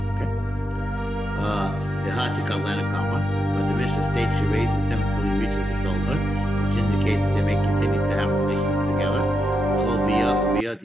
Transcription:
Already playing: synth drone G1 G2, ambient pad G3 D4 A#4, synth texture A#3 A#4
0.17 ambient pad G5
5.56 ambient pad C5
7.76 ambient pad F#5

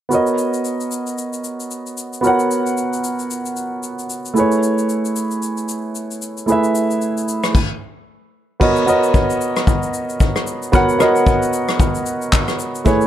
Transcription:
0.09 grand piano B3 F#4 A#4, shaker
0.13 grand piano C#5 D#5
0.27 shaker
0.38 shaker
0.54 shaker
0.65 shaker
0.80 shaker
0.91 shaker
1.07 shaker
1.18 shaker
1.33 shaker
1.44 shaker
1.60 shaker
1.71 shaker
1.86 shaker
1.98 shaker
2.13 shaker
2.21 grand piano B3 F#4 A#4, shaker
2.25 grand piano C#5 F#5
2.39 shaker
2.51 shaker
2.66 shaker
2.77 shaker
2.93 shaker
3.04 shaker
3.19 shaker
3.31 shaker
3.46 shaker
3.57 shaker
3.83 shaker
3.99 shaker
4.10 shaker
4.25 shaker
4.34 grand piano A3 E4 G#4, shaker
4.38 grand piano B4 C#5
4.52 shaker
4.63 shaker
4.78 shaker
4.89 shaker
5.05 shaker
5.16 shaker
5.31 shaker
5.42 shaker
5.57 shaker
5.69 shaker
5.95 shaker
6.11 shaker
6.22 shaker
6.37 shaker
6.46 grand piano A3 E4 G#4, shaker
6.50 grand piano B4 E5
6.64 shaker
6.75 shaker
6.91 shaker
7.02 shaker
7.17 shaker
7.28 shaker
7.43 cross-stick, shaker
7.55 kick, crash
8.60 grand piano B3 F#4 A#4 C#5 D#5, kick, crash
8.76 shaker
8.86 grand piano B3 F#4 A#4 C#5 D#5, shaker
9.03 shaker
9.14 kick, shaker
9.30 shaker
9.41 shaker
9.56 cross-stick, shaker
9.67 kick, shaker
9.83 shaker
9.94 shaker
10.09 shaker
10.20 kick, shaker
10.36 cross-stick, shaker
10.47 shaker
10.63 shaker
10.72 grand piano B3 F#4 A#4 C#5 F#5, kick, shaker
10.89 shaker
10.99 grand piano B3 F#4 A#4 C#5 D#5, cross-stick, shaker
11.16 shaker
11.27 kick, shaker
11.42 shaker
11.53 shaker
11.68 cross-stick, shaker
11.80 kick, shaker
11.95 shaker
12.06 shaker
12.22 shaker
12.33 kick, clap, shaker
12.48 cross-stick, shaker
12.59 shaker
12.75 shaker
12.85 grand piano A3 E4 G#4 B4 C#5, kick, shaker
13.01 shaker

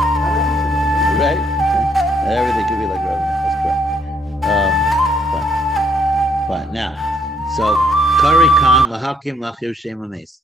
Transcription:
Already playing: double bass D2
0.02 ney A#5
0.16 ney A5
1.60 ney G5
1.94 ney G5
2.00 ney F5
2.08 ney G5
2.36 ney A5
2.72 double bass D2
2.95 ney G5
4.42 ney A5
4.92 ney A#5
4.99 ney C6
5.06 ney A#5
5.42 ney A5
5.76 ney G5
6.97 ney A5
7.38 ney A#5
7.45 double bass D2
7.62 ney C6
7.68 ney D6
7.75 ney C6
7.93 ney D6

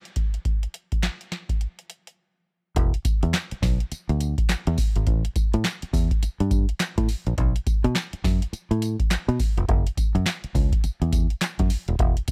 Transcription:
0.05 closed hi-hat
0.16 kick, closed hi-hat
0.34 closed hi-hat
0.45 kick, closed hi-hat
0.63 closed hi-hat
0.74 closed hi-hat
0.92 kick, closed hi-hat
1.03 snare, clap, closed hi-hat
1.21 closed hi-hat
1.32 snare, closed hi-hat
1.49 kick, closed hi-hat
1.61 closed hi-hat
1.79 closed hi-hat
1.90 closed hi-hat
2.07 closed hi-hat
2.76 fingered electric bass E1, kick, closed hi-hat
2.94 closed hi-hat
3.05 muted fingered electric bass stroke, kick, closed hi-hat, tambourine
3.23 fingered electric bass E2, closed hi-hat
3.34 snare, clap, closed hi-hat, tambourine
3.51 muted fingered electric bass stroke, closed hi-hat
3.62 fingered electric bass B1, kick, snare, open hi-hat, tambourine
3.80 closed hi-hat
3.92 muted fingered electric bass stroke, closed hi-hat, tambourine
4.09 fingered electric bass D2, closed hi-hat
4.21 closed hi-hat, tambourine
4.38 kick, closed hi-hat
4.49 snare, clap, closed hi-hat, tambourine
4.67 fingered electric bass E2, closed hi-hat
4.78 kick, open hi-hat, tambourine
4.96 fingered electric bass G#1, closed hi-hat
5.07 fingered electric bass A1, kick, closed hi-hat
5.25 closed hi-hat
5.36 muted fingered electric bass stroke, kick, closed hi-hat, tambourine
5.54 fingered electric bass A2, closed hi-hat
5.64 snare, clap, closed hi-hat, tambourine
5.82 muted fingered electric bass stroke, closed hi-hat
5.93 fingered electric bass E2, kick, open hi-hat, tambourine
6.11 kick, closed hi-hat
6.23 muted fingered electric bass stroke, closed hi-hat, tambourine
6.40 fingered electric bass G2, closed hi-hat
6.51 kick, closed hi-hat, tambourine
6.69 closed hi-hat
6.80 snare, clap, closed hi-hat, tambourine
6.98 fingered electric bass A2, kick, closed hi-hat
7.09 open hi-hat, tambourine
7.27 fingered electric bass A#1, closed hi-hat
7.38 fingered electric bass B1, kick, closed hi-hat
7.56 closed hi-hat
7.67 muted fingered electric bass stroke, kick, closed hi-hat, tambourine
7.84 fingered electric bass B2, closed hi-hat
7.95 snare, clap, closed hi-hat, tambourine
8.13 muted fingered electric bass stroke, closed hi-hat
8.24 fingered electric bass F#2, kick, snare, open hi-hat, tambourine
8.42 closed hi-hat
8.53 muted fingered electric bass stroke, closed hi-hat, tambourine
8.71 fingered electric bass A2, closed hi-hat
8.82 closed hi-hat, tambourine
9.00 kick, closed hi-hat
9.11 snare, clap, closed hi-hat, tambourine
9.28 fingered electric bass B2, closed hi-hat
9.39 kick, open hi-hat, tambourine
9.57 fingered electric bass F1, closed hi-hat
9.68 fingered electric bass F#1, kick, closed hi-hat
9.87 closed hi-hat
9.97 muted fingered electric bass stroke, kick, closed hi-hat, tambourine
10.15 fingered electric bass F#2, closed hi-hat
10.26 snare, clap, closed hi-hat, tambourine
10.44 muted fingered electric bass stroke, closed hi-hat
10.55 fingered electric bass C#2, kick, open hi-hat, tambourine
10.72 kick, closed hi-hat
10.84 muted fingered electric bass stroke, closed hi-hat, tambourine
11.02 fingered electric bass E2, closed hi-hat
11.12 kick, closed hi-hat, tambourine
11.30 closed hi-hat
11.41 snare, clap, closed hi-hat, tambourine
11.59 fingered electric bass F#2, kick, closed hi-hat
11.70 open hi-hat, tambourine
11.88 fingered electric bass D#1, closed hi-hat
11.99 fingered electric bass E1, kick, closed hi-hat
12.17 closed hi-hat
12.28 muted fingered electric bass stroke, kick, closed hi-hat, tambourine

